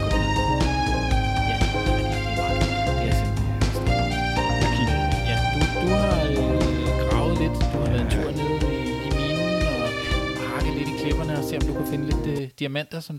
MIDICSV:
0, 0, Header, 1, 5, 480
1, 0, Start_track
1, 0, Key_signature, -3, "minor"
1, 0, Tempo, 500000
1, 108, Time_signature, 4, 2, 24, 8
1, 11892, End_track
2, 0, Start_track
2, 0, Title_t, "Violin section"
2, 0, Program_c, 0, 48
2, 111, Note_on_c, 0, 82, 100
2, 590, Note_off_c, 0, 82, 0
2, 592, Note_on_c, 0, 80, 97
2, 1037, Note_off_c, 0, 80, 0
2, 1066, Note_on_c, 0, 79, 101
2, 2027, Note_off_c, 0, 79, 0
2, 2032, Note_on_c, 0, 77, 99
2, 3469, Note_off_c, 0, 77, 0
2, 3716, Note_on_c, 0, 77, 93
2, 3935, Note_off_c, 0, 77, 0
2, 3951, Note_on_c, 0, 79, 102
2, 4189, Note_off_c, 0, 79, 0
2, 4195, Note_on_c, 0, 82, 105
2, 4671, Note_off_c, 0, 82, 0
2, 4681, Note_on_c, 0, 79, 90
2, 4902, Note_off_c, 0, 79, 0
2, 4913, Note_on_c, 0, 79, 102
2, 5592, Note_off_c, 0, 79, 0
2, 5644, Note_on_c, 0, 75, 84
2, 5875, Note_off_c, 0, 75, 0
2, 5882, Note_on_c, 0, 74, 83
2, 6030, Note_off_c, 0, 74, 0
2, 6042, Note_on_c, 0, 74, 54
2, 6108, Note_off_c, 0, 74, 0
2, 6120, Note_on_c, 0, 72, 86
2, 7553, Note_off_c, 0, 72, 0
2, 8042, Note_on_c, 0, 70, 70
2, 8258, Note_off_c, 0, 70, 0
2, 8277, Note_on_c, 0, 70, 75
2, 8718, Note_off_c, 0, 70, 0
2, 8759, Note_on_c, 0, 75, 92
2, 9472, Note_on_c, 0, 74, 91
2, 9473, Note_off_c, 0, 75, 0
2, 9949, Note_off_c, 0, 74, 0
2, 9958, Note_on_c, 0, 72, 70
2, 10176, Note_off_c, 0, 72, 0
2, 10194, Note_on_c, 0, 70, 67
2, 10910, Note_off_c, 0, 70, 0
2, 11892, End_track
3, 0, Start_track
3, 0, Title_t, "Upright piano"
3, 0, Program_c, 1, 0
3, 0, Control_c, 1, 64, 127
3, 0, Note_on_c, 1, 48, 61
3, 0, Note_on_c, 1, 60, 65
3, 0, Note_on_c, 1, 63, 58
3, 0, Note_on_c, 1, 67, 61
3, 0, Note_on_c, 1, 72, 70
3, 0, Note_on_c, 1, 75, 74
3, 104, Note_off_c, 1, 60, 0
3, 104, Note_on_c, 1, 60, 68
3, 106, Note_off_c, 1, 63, 0
3, 106, Note_on_c, 1, 63, 63
3, 112, Note_on_c, 1, 44, 60
3, 115, Note_on_c, 1, 68, 61
3, 118, Note_off_c, 1, 72, 0
3, 118, Note_on_c, 1, 72, 74
3, 119, Note_off_c, 1, 75, 0
3, 119, Control_c, 1, 64, 0
3, 122, Note_off_c, 1, 48, 0
3, 127, Note_off_c, 1, 67, 0
3, 260, Control_c, 1, 64, 127
3, 307, Note_off_c, 1, 60, 0
3, 308, Note_off_c, 1, 63, 0
3, 313, Note_off_c, 1, 68, 0
3, 314, Note_off_c, 1, 72, 0
3, 338, Note_on_c, 1, 60, 63
3, 344, Note_on_c, 1, 63, 61
3, 348, Note_on_c, 1, 68, 58
3, 356, Note_on_c, 1, 72, 72
3, 444, Note_off_c, 1, 60, 0
3, 447, Note_off_c, 1, 63, 0
3, 449, Note_off_c, 1, 68, 0
3, 453, Note_off_c, 1, 72, 0
3, 460, Note_on_c, 1, 60, 65
3, 464, Note_on_c, 1, 63, 61
3, 470, Note_on_c, 1, 68, 64
3, 476, Note_on_c, 1, 74, 73
3, 766, Note_off_c, 1, 60, 0
3, 768, Note_off_c, 1, 63, 0
3, 771, Note_off_c, 1, 68, 0
3, 774, Note_off_c, 1, 74, 0
3, 792, Note_off_c, 1, 44, 0
3, 820, Note_on_c, 1, 60, 65
3, 823, Note_on_c, 1, 63, 60
3, 830, Note_on_c, 1, 68, 63
3, 837, Note_on_c, 1, 70, 57
3, 890, Note_off_c, 1, 70, 0
3, 894, Note_on_c, 1, 72, 72
3, 1528, Note_off_c, 1, 60, 0
3, 1529, Note_off_c, 1, 63, 0
3, 1533, Note_off_c, 1, 68, 0
3, 1565, Note_off_c, 1, 72, 0
3, 1660, Note_on_c, 1, 60, 81
3, 1663, Note_on_c, 1, 63, 73
3, 1670, Note_on_c, 1, 68, 77
3, 1676, Note_on_c, 1, 72, 91
3, 1758, Note_off_c, 1, 60, 0
3, 1767, Note_off_c, 1, 68, 0
3, 1773, Note_on_c, 1, 60, 84
3, 1777, Note_off_c, 1, 72, 0
3, 1780, Note_on_c, 1, 65, 77
3, 1781, Note_on_c, 1, 44, 73
3, 1781, Note_on_c, 1, 68, 81
3, 1785, Note_off_c, 1, 63, 0
3, 1792, Note_on_c, 1, 72, 98
3, 1802, Control_c, 1, 64, 0
3, 1948, Control_c, 1, 64, 127
3, 2182, Note_off_c, 1, 60, 0
3, 2186, Note_off_c, 1, 65, 0
3, 2187, Note_off_c, 1, 68, 0
3, 2192, Note_off_c, 1, 72, 0
3, 2260, Note_on_c, 1, 60, 68
3, 2266, Note_on_c, 1, 65, 64
3, 2270, Note_on_c, 1, 68, 66
3, 2276, Note_on_c, 1, 72, 77
3, 2363, Note_off_c, 1, 60, 0
3, 2367, Note_off_c, 1, 65, 0
3, 2369, Note_off_c, 1, 68, 0
3, 2372, Note_off_c, 1, 72, 0
3, 2378, Note_on_c, 1, 60, 72
3, 2384, Note_on_c, 1, 65, 65
3, 2390, Note_on_c, 1, 68, 64
3, 2397, Note_on_c, 1, 72, 78
3, 2466, Note_off_c, 1, 44, 0
3, 2684, Note_off_c, 1, 60, 0
3, 2687, Note_off_c, 1, 65, 0
3, 2691, Note_off_c, 1, 68, 0
3, 2694, Note_off_c, 1, 72, 0
3, 2740, Note_on_c, 1, 60, 84
3, 2743, Note_on_c, 1, 65, 69
3, 2751, Note_on_c, 1, 68, 74
3, 2753, Note_on_c, 1, 72, 92
3, 3447, Note_off_c, 1, 60, 0
3, 3449, Note_off_c, 1, 65, 0
3, 3453, Note_off_c, 1, 68, 0
3, 3454, Note_off_c, 1, 72, 0
3, 3584, Note_on_c, 1, 60, 67
3, 3590, Note_on_c, 1, 65, 62
3, 3596, Note_on_c, 1, 68, 64
3, 3599, Note_on_c, 1, 72, 71
3, 3703, Note_on_c, 1, 62, 71
3, 3706, Note_off_c, 1, 60, 0
3, 3709, Note_off_c, 1, 65, 0
3, 3709, Note_on_c, 1, 67, 66
3, 3712, Note_off_c, 1, 68, 0
3, 3713, Note_off_c, 1, 72, 0
3, 3713, Note_on_c, 1, 46, 61
3, 3715, Note_on_c, 1, 70, 69
3, 3720, Control_c, 1, 64, 0
3, 3720, Note_on_c, 1, 74, 84
3, 3878, Control_c, 1, 64, 127
3, 4107, Note_off_c, 1, 62, 0
3, 4110, Note_off_c, 1, 67, 0
3, 4113, Note_off_c, 1, 70, 0
3, 4116, Note_off_c, 1, 74, 0
3, 4181, Note_on_c, 1, 62, 71
3, 4188, Note_on_c, 1, 67, 67
3, 4192, Note_on_c, 1, 70, 63
3, 4194, Note_on_c, 1, 72, 78
3, 4285, Note_off_c, 1, 62, 0
3, 4288, Note_off_c, 1, 67, 0
3, 4290, Note_off_c, 1, 70, 0
3, 4291, Note_off_c, 1, 72, 0
3, 4299, Note_on_c, 1, 62, 73
3, 4306, Note_on_c, 1, 67, 63
3, 4309, Note_on_c, 1, 70, 68
3, 4315, Note_on_c, 1, 77, 78
3, 4391, Note_off_c, 1, 46, 0
3, 4605, Note_off_c, 1, 62, 0
3, 4608, Note_off_c, 1, 67, 0
3, 4610, Note_off_c, 1, 70, 0
3, 4613, Note_off_c, 1, 77, 0
3, 4664, Note_on_c, 1, 62, 70
3, 4670, Note_on_c, 1, 67, 62
3, 4672, Note_on_c, 1, 70, 63
3, 4679, Note_on_c, 1, 74, 75
3, 5369, Note_off_c, 1, 62, 0
3, 5372, Note_off_c, 1, 67, 0
3, 5373, Note_off_c, 1, 70, 0
3, 5376, Note_off_c, 1, 74, 0
3, 5503, Note_on_c, 1, 62, 64
3, 5510, Note_on_c, 1, 67, 62
3, 5515, Note_on_c, 1, 70, 63
3, 5521, Note_on_c, 1, 72, 77
3, 5806, Note_off_c, 1, 62, 0
3, 5810, Note_off_c, 1, 67, 0
3, 5812, Note_off_c, 1, 70, 0
3, 5816, Note_off_c, 1, 72, 0
3, 5860, Note_on_c, 1, 63, 73
3, 5866, Note_on_c, 1, 67, 60
3, 5867, Note_on_c, 1, 48, 59
3, 5869, Note_on_c, 1, 72, 64
3, 5877, Note_on_c, 1, 75, 75
3, 5881, Control_c, 1, 64, 0
3, 6064, Note_off_c, 1, 63, 0
3, 6065, Control_c, 1, 64, 127
3, 6067, Note_off_c, 1, 67, 0
3, 6069, Note_off_c, 1, 72, 0
3, 6073, Note_off_c, 1, 75, 0
3, 6106, Note_on_c, 1, 63, 70
3, 6113, Note_on_c, 1, 67, 62
3, 6119, Note_on_c, 1, 72, 60
3, 6123, Note_on_c, 1, 75, 71
3, 6207, Note_off_c, 1, 63, 0
3, 6211, Note_off_c, 1, 67, 0
3, 6213, Note_off_c, 1, 72, 0
3, 6216, Note_off_c, 1, 75, 0
3, 6226, Note_on_c, 1, 63, 69
3, 6230, Note_on_c, 1, 67, 58
3, 6240, Note_on_c, 1, 72, 64
3, 6240, Note_on_c, 1, 75, 74
3, 6528, Note_off_c, 1, 63, 0
3, 6530, Note_off_c, 1, 67, 0
3, 6535, Note_off_c, 1, 72, 0
3, 6535, Note_off_c, 1, 75, 0
3, 6548, Note_off_c, 1, 48, 0
3, 6581, Note_on_c, 1, 63, 64
3, 6583, Note_on_c, 1, 67, 59
3, 6586, Note_on_c, 1, 72, 59
3, 6594, Note_on_c, 1, 75, 72
3, 6821, Note_on_c, 1, 62, 87
3, 6824, Note_off_c, 1, 63, 0
3, 6825, Note_off_c, 1, 67, 0
3, 6825, Note_on_c, 1, 65, 80
3, 6826, Note_off_c, 1, 72, 0
3, 6830, Note_off_c, 1, 75, 0
3, 6830, Note_on_c, 1, 70, 76
3, 6831, Note_on_c, 1, 46, 69
3, 6837, Control_c, 1, 64, 0
3, 6839, Note_on_c, 1, 74, 97
3, 7019, Control_c, 1, 64, 127
3, 7068, Note_on_c, 1, 82, 63
3, 7290, Note_off_c, 1, 82, 0
3, 7314, Note_on_c, 1, 77, 64
3, 7326, Note_off_c, 1, 62, 0
3, 7328, Note_off_c, 1, 65, 0
3, 7331, Note_off_c, 1, 70, 0
3, 7335, Note_off_c, 1, 74, 0
3, 7417, Note_on_c, 1, 62, 77
3, 7422, Note_on_c, 1, 65, 72
3, 7427, Note_on_c, 1, 70, 73
3, 7437, Note_on_c, 1, 74, 80
3, 7510, Note_off_c, 1, 46, 0
3, 7723, Note_off_c, 1, 62, 0
3, 7726, Note_off_c, 1, 65, 0
3, 7728, Note_off_c, 1, 70, 0
3, 7733, Note_off_c, 1, 74, 0
3, 7757, Note_off_c, 1, 77, 0
3, 7781, Note_on_c, 1, 60, 72
3, 7785, Note_on_c, 1, 63, 64
3, 7788, Note_on_c, 1, 48, 62
3, 7789, Note_on_c, 1, 36, 62
3, 7790, Note_on_c, 1, 67, 62
3, 7794, Note_on_c, 1, 68, 61
3, 7798, Control_c, 1, 64, 0
3, 7848, Note_off_c, 1, 68, 0
3, 7851, Note_on_c, 1, 70, 77
3, 7944, Control_c, 1, 64, 127
3, 8186, Note_off_c, 1, 60, 0
3, 8188, Note_off_c, 1, 63, 0
3, 8190, Note_off_c, 1, 67, 0
3, 8221, Note_off_c, 1, 70, 0
3, 8257, Note_on_c, 1, 60, 57
3, 8262, Note_on_c, 1, 63, 55
3, 8269, Note_on_c, 1, 67, 53
3, 8275, Note_on_c, 1, 72, 65
3, 8563, Note_off_c, 1, 60, 0
3, 8566, Note_off_c, 1, 63, 0
3, 8569, Note_off_c, 1, 67, 0
3, 8573, Note_off_c, 1, 72, 0
3, 8619, Note_on_c, 1, 60, 60
3, 8627, Note_on_c, 1, 63, 56
3, 8635, Note_on_c, 1, 67, 58
3, 8636, Note_on_c, 1, 70, 65
3, 8925, Note_off_c, 1, 60, 0
3, 8928, Note_off_c, 1, 63, 0
3, 8932, Note_off_c, 1, 67, 0
3, 8933, Note_off_c, 1, 70, 0
3, 8982, Note_on_c, 1, 60, 57
3, 8987, Note_on_c, 1, 63, 53
3, 8993, Note_on_c, 1, 67, 53
3, 8998, Note_on_c, 1, 72, 63
3, 9286, Note_off_c, 1, 60, 0
3, 9289, Note_off_c, 1, 63, 0
3, 9291, Note_off_c, 1, 67, 0
3, 9294, Note_off_c, 1, 72, 0
3, 9337, Note_on_c, 1, 60, 59
3, 9340, Note_on_c, 1, 63, 55
3, 9349, Note_on_c, 1, 67, 51
3, 9352, Note_on_c, 1, 70, 63
3, 9644, Note_off_c, 1, 60, 0
3, 9645, Note_off_c, 1, 63, 0
3, 9649, Note_off_c, 1, 67, 0
3, 9651, Note_off_c, 1, 70, 0
3, 9669, Note_off_c, 1, 48, 0
3, 9670, Note_off_c, 1, 36, 0
3, 9700, Note_on_c, 1, 60, 60
3, 9706, Note_on_c, 1, 63, 56
3, 9711, Note_on_c, 1, 36, 52
3, 9711, Note_on_c, 1, 48, 53
3, 9712, Note_on_c, 1, 67, 57
3, 9720, Note_on_c, 1, 72, 65
3, 10106, Note_off_c, 1, 60, 0
3, 10108, Note_off_c, 1, 63, 0
3, 10111, Note_off_c, 1, 67, 0
3, 10115, Note_off_c, 1, 72, 0
3, 10178, Note_on_c, 1, 60, 62
3, 10182, Note_on_c, 1, 63, 53
3, 10192, Note_on_c, 1, 67, 53
3, 10195, Note_on_c, 1, 70, 63
3, 10484, Note_off_c, 1, 60, 0
3, 10486, Note_off_c, 1, 63, 0
3, 10491, Note_off_c, 1, 67, 0
3, 10493, Note_off_c, 1, 70, 0
3, 10544, Note_on_c, 1, 60, 64
3, 10547, Note_on_c, 1, 63, 57
3, 10555, Note_on_c, 1, 67, 53
3, 10557, Note_on_c, 1, 70, 66
3, 10847, Note_off_c, 1, 60, 0
3, 10849, Note_off_c, 1, 63, 0
3, 10853, Note_off_c, 1, 67, 0
3, 10853, Note_off_c, 1, 70, 0
3, 10904, Note_on_c, 1, 60, 70
3, 10910, Note_on_c, 1, 63, 68
3, 10917, Note_on_c, 1, 67, 65
3, 10921, Note_on_c, 1, 70, 77
3, 11207, Note_off_c, 1, 60, 0
3, 11210, Note_off_c, 1, 63, 0
3, 11214, Note_off_c, 1, 67, 0
3, 11215, Note_off_c, 1, 70, 0
3, 11267, Note_on_c, 1, 60, 72
3, 11272, Note_on_c, 1, 63, 64
3, 11278, Note_on_c, 1, 67, 61
3, 11283, Note_on_c, 1, 72, 79
3, 11569, Note_off_c, 1, 60, 0
3, 11571, Note_off_c, 1, 63, 0
3, 11574, Note_off_c, 1, 67, 0
3, 11577, Note_off_c, 1, 72, 0
3, 11591, Note_off_c, 1, 36, 0
3, 11591, Note_off_c, 1, 48, 0
3, 11623, Note_on_c, 1, 58, 72
3, 11627, Note_on_c, 1, 63, 67
3, 11629, Note_on_c, 1, 39, 65
3, 11629, Note_on_c, 1, 51, 62
3, 11632, Note_on_c, 1, 65, 71
3, 11638, Note_on_c, 1, 70, 81
3, 11639, Control_c, 1, 64, 0
3, 11835, Control_c, 1, 64, 127
3, 11892, Note_off_c, 1, 39, 0
3, 11892, Note_off_c, 1, 51, 0
3, 11892, Note_off_c, 1, 58, 0
3, 11892, Note_off_c, 1, 63, 0
3, 11892, Note_off_c, 1, 65, 0
3, 11892, Note_off_c, 1, 70, 0
3, 11892, End_track
4, 0, Start_track
4, 0, Title_t, "Fingered electric bass"
4, 0, Program_c, 2, 33
4, 103, Note_on_c, 2, 32, 91
4, 440, Note_off_c, 2, 32, 0
4, 459, Note_on_c, 2, 36, 81
4, 798, Note_off_c, 2, 36, 0
4, 824, Note_on_c, 2, 34, 86
4, 1049, Note_off_c, 2, 34, 0
4, 1068, Note_on_c, 2, 32, 88
4, 1752, Note_off_c, 2, 32, 0
4, 1788, Note_on_c, 2, 32, 89
4, 2349, Note_off_c, 2, 32, 0
4, 2386, Note_on_c, 2, 32, 77
4, 2722, Note_off_c, 2, 32, 0
4, 2750, Note_on_c, 2, 36, 80
4, 2972, Note_off_c, 2, 36, 0
4, 2993, Note_on_c, 2, 32, 101
4, 3674, Note_off_c, 2, 32, 0
4, 3714, Note_on_c, 2, 34, 96
4, 4272, Note_off_c, 2, 34, 0
4, 4309, Note_on_c, 2, 34, 91
4, 4643, Note_off_c, 2, 34, 0
4, 4668, Note_on_c, 2, 38, 81
4, 4890, Note_off_c, 2, 38, 0
4, 4909, Note_on_c, 2, 34, 95
4, 5592, Note_off_c, 2, 34, 0
4, 5632, Note_on_c, 2, 34, 79
4, 5853, Note_off_c, 2, 34, 0
4, 5869, Note_on_c, 2, 36, 100
4, 6202, Note_off_c, 2, 36, 0
4, 6225, Note_on_c, 2, 38, 80
4, 6560, Note_off_c, 2, 38, 0
4, 6588, Note_on_c, 2, 36, 81
4, 6810, Note_off_c, 2, 36, 0
4, 6828, Note_on_c, 2, 34, 82
4, 7511, Note_off_c, 2, 34, 0
4, 7542, Note_on_c, 2, 34, 75
4, 7767, Note_off_c, 2, 34, 0
4, 11892, End_track
5, 0, Start_track
5, 0, Title_t, "Drums"
5, 104, Note_on_c, 9, 36, 97
5, 105, Note_on_c, 9, 42, 74
5, 200, Note_off_c, 9, 36, 0
5, 201, Note_off_c, 9, 42, 0
5, 345, Note_on_c, 9, 42, 64
5, 346, Note_on_c, 9, 43, 60
5, 441, Note_off_c, 9, 42, 0
5, 442, Note_off_c, 9, 43, 0
5, 578, Note_on_c, 9, 42, 69
5, 583, Note_on_c, 9, 36, 104
5, 583, Note_on_c, 9, 38, 101
5, 674, Note_off_c, 9, 42, 0
5, 679, Note_off_c, 9, 36, 0
5, 679, Note_off_c, 9, 38, 0
5, 830, Note_on_c, 9, 42, 65
5, 830, Note_on_c, 9, 43, 64
5, 926, Note_off_c, 9, 42, 0
5, 926, Note_off_c, 9, 43, 0
5, 1066, Note_on_c, 9, 42, 81
5, 1067, Note_on_c, 9, 36, 100
5, 1162, Note_off_c, 9, 42, 0
5, 1163, Note_off_c, 9, 36, 0
5, 1193, Note_on_c, 9, 42, 43
5, 1289, Note_off_c, 9, 42, 0
5, 1307, Note_on_c, 9, 42, 60
5, 1312, Note_on_c, 9, 43, 66
5, 1403, Note_off_c, 9, 42, 0
5, 1408, Note_off_c, 9, 43, 0
5, 1546, Note_on_c, 9, 36, 102
5, 1547, Note_on_c, 9, 42, 79
5, 1549, Note_on_c, 9, 38, 100
5, 1642, Note_off_c, 9, 36, 0
5, 1643, Note_off_c, 9, 42, 0
5, 1645, Note_off_c, 9, 38, 0
5, 1788, Note_on_c, 9, 36, 99
5, 1794, Note_on_c, 9, 42, 64
5, 1884, Note_off_c, 9, 36, 0
5, 1890, Note_off_c, 9, 42, 0
5, 1906, Note_on_c, 9, 43, 58
5, 1911, Note_on_c, 9, 42, 45
5, 2002, Note_off_c, 9, 43, 0
5, 2007, Note_off_c, 9, 42, 0
5, 2034, Note_on_c, 9, 42, 70
5, 2130, Note_off_c, 9, 42, 0
5, 2270, Note_on_c, 9, 42, 68
5, 2366, Note_off_c, 9, 42, 0
5, 2504, Note_on_c, 9, 42, 65
5, 2508, Note_on_c, 9, 36, 103
5, 2509, Note_on_c, 9, 38, 101
5, 2600, Note_off_c, 9, 42, 0
5, 2604, Note_off_c, 9, 36, 0
5, 2605, Note_off_c, 9, 38, 0
5, 2752, Note_on_c, 9, 42, 64
5, 2752, Note_on_c, 9, 43, 63
5, 2848, Note_off_c, 9, 42, 0
5, 2848, Note_off_c, 9, 43, 0
5, 2991, Note_on_c, 9, 42, 86
5, 2992, Note_on_c, 9, 36, 98
5, 3087, Note_off_c, 9, 42, 0
5, 3088, Note_off_c, 9, 36, 0
5, 3118, Note_on_c, 9, 42, 47
5, 3214, Note_off_c, 9, 42, 0
5, 3231, Note_on_c, 9, 42, 59
5, 3236, Note_on_c, 9, 43, 63
5, 3327, Note_off_c, 9, 42, 0
5, 3332, Note_off_c, 9, 43, 0
5, 3470, Note_on_c, 9, 36, 104
5, 3470, Note_on_c, 9, 42, 83
5, 3472, Note_on_c, 9, 38, 100
5, 3566, Note_off_c, 9, 36, 0
5, 3566, Note_off_c, 9, 42, 0
5, 3568, Note_off_c, 9, 38, 0
5, 3711, Note_on_c, 9, 36, 100
5, 3715, Note_on_c, 9, 42, 63
5, 3807, Note_off_c, 9, 36, 0
5, 3811, Note_off_c, 9, 42, 0
5, 3828, Note_on_c, 9, 43, 61
5, 3924, Note_off_c, 9, 43, 0
5, 3950, Note_on_c, 9, 42, 70
5, 4046, Note_off_c, 9, 42, 0
5, 4189, Note_on_c, 9, 42, 66
5, 4191, Note_on_c, 9, 43, 63
5, 4285, Note_off_c, 9, 42, 0
5, 4287, Note_off_c, 9, 43, 0
5, 4426, Note_on_c, 9, 42, 68
5, 4430, Note_on_c, 9, 36, 105
5, 4432, Note_on_c, 9, 38, 93
5, 4522, Note_off_c, 9, 42, 0
5, 4526, Note_off_c, 9, 36, 0
5, 4528, Note_off_c, 9, 38, 0
5, 4676, Note_on_c, 9, 42, 63
5, 4676, Note_on_c, 9, 43, 67
5, 4772, Note_off_c, 9, 42, 0
5, 4772, Note_off_c, 9, 43, 0
5, 4911, Note_on_c, 9, 42, 81
5, 4912, Note_on_c, 9, 36, 100
5, 5007, Note_off_c, 9, 42, 0
5, 5008, Note_off_c, 9, 36, 0
5, 5152, Note_on_c, 9, 42, 61
5, 5157, Note_on_c, 9, 43, 63
5, 5248, Note_off_c, 9, 42, 0
5, 5253, Note_off_c, 9, 43, 0
5, 5387, Note_on_c, 9, 42, 84
5, 5388, Note_on_c, 9, 36, 112
5, 5390, Note_on_c, 9, 38, 95
5, 5483, Note_off_c, 9, 42, 0
5, 5484, Note_off_c, 9, 36, 0
5, 5486, Note_off_c, 9, 38, 0
5, 5633, Note_on_c, 9, 42, 61
5, 5729, Note_off_c, 9, 42, 0
5, 5750, Note_on_c, 9, 43, 59
5, 5755, Note_on_c, 9, 42, 47
5, 5846, Note_off_c, 9, 43, 0
5, 5851, Note_off_c, 9, 42, 0
5, 5868, Note_on_c, 9, 36, 97
5, 5868, Note_on_c, 9, 42, 74
5, 5964, Note_off_c, 9, 36, 0
5, 5964, Note_off_c, 9, 42, 0
5, 6105, Note_on_c, 9, 42, 68
5, 6107, Note_on_c, 9, 43, 59
5, 6201, Note_off_c, 9, 42, 0
5, 6203, Note_off_c, 9, 43, 0
5, 6339, Note_on_c, 9, 42, 64
5, 6345, Note_on_c, 9, 38, 97
5, 6346, Note_on_c, 9, 36, 97
5, 6435, Note_off_c, 9, 42, 0
5, 6441, Note_off_c, 9, 38, 0
5, 6442, Note_off_c, 9, 36, 0
5, 6587, Note_on_c, 9, 42, 68
5, 6588, Note_on_c, 9, 43, 60
5, 6683, Note_off_c, 9, 42, 0
5, 6684, Note_off_c, 9, 43, 0
5, 6824, Note_on_c, 9, 42, 79
5, 6829, Note_on_c, 9, 36, 96
5, 6920, Note_off_c, 9, 42, 0
5, 6925, Note_off_c, 9, 36, 0
5, 7061, Note_on_c, 9, 42, 59
5, 7066, Note_on_c, 9, 43, 63
5, 7157, Note_off_c, 9, 42, 0
5, 7162, Note_off_c, 9, 43, 0
5, 7304, Note_on_c, 9, 38, 53
5, 7305, Note_on_c, 9, 36, 101
5, 7400, Note_off_c, 9, 38, 0
5, 7401, Note_off_c, 9, 36, 0
5, 7425, Note_on_c, 9, 48, 58
5, 7521, Note_off_c, 9, 48, 0
5, 7544, Note_on_c, 9, 45, 80
5, 7640, Note_off_c, 9, 45, 0
5, 7664, Note_on_c, 9, 43, 80
5, 7760, Note_off_c, 9, 43, 0
5, 7781, Note_on_c, 9, 49, 67
5, 7787, Note_on_c, 9, 36, 87
5, 7877, Note_off_c, 9, 49, 0
5, 7883, Note_off_c, 9, 36, 0
5, 8027, Note_on_c, 9, 42, 58
5, 8123, Note_off_c, 9, 42, 0
5, 8260, Note_on_c, 9, 42, 57
5, 8267, Note_on_c, 9, 36, 93
5, 8356, Note_off_c, 9, 42, 0
5, 8363, Note_off_c, 9, 36, 0
5, 8507, Note_on_c, 9, 42, 55
5, 8603, Note_off_c, 9, 42, 0
5, 8742, Note_on_c, 9, 42, 71
5, 8749, Note_on_c, 9, 36, 90
5, 8838, Note_off_c, 9, 42, 0
5, 8845, Note_off_c, 9, 36, 0
5, 8984, Note_on_c, 9, 42, 49
5, 9080, Note_off_c, 9, 42, 0
5, 9224, Note_on_c, 9, 42, 73
5, 9227, Note_on_c, 9, 36, 88
5, 9320, Note_off_c, 9, 42, 0
5, 9323, Note_off_c, 9, 36, 0
5, 9470, Note_on_c, 9, 42, 53
5, 9566, Note_off_c, 9, 42, 0
5, 9708, Note_on_c, 9, 36, 87
5, 9708, Note_on_c, 9, 42, 62
5, 9804, Note_off_c, 9, 36, 0
5, 9804, Note_off_c, 9, 42, 0
5, 9943, Note_on_c, 9, 42, 56
5, 10039, Note_off_c, 9, 42, 0
5, 10174, Note_on_c, 9, 42, 55
5, 10184, Note_on_c, 9, 36, 84
5, 10270, Note_off_c, 9, 42, 0
5, 10280, Note_off_c, 9, 36, 0
5, 10423, Note_on_c, 9, 42, 59
5, 10519, Note_off_c, 9, 42, 0
5, 10662, Note_on_c, 9, 42, 73
5, 10668, Note_on_c, 9, 36, 86
5, 10758, Note_off_c, 9, 42, 0
5, 10764, Note_off_c, 9, 36, 0
5, 10786, Note_on_c, 9, 42, 42
5, 10882, Note_off_c, 9, 42, 0
5, 10901, Note_on_c, 9, 42, 51
5, 10997, Note_off_c, 9, 42, 0
5, 11140, Note_on_c, 9, 42, 74
5, 11145, Note_on_c, 9, 36, 96
5, 11236, Note_off_c, 9, 42, 0
5, 11241, Note_off_c, 9, 36, 0
5, 11385, Note_on_c, 9, 42, 57
5, 11481, Note_off_c, 9, 42, 0
5, 11626, Note_on_c, 9, 42, 62
5, 11627, Note_on_c, 9, 36, 93
5, 11722, Note_off_c, 9, 42, 0
5, 11723, Note_off_c, 9, 36, 0
5, 11892, End_track
0, 0, End_of_file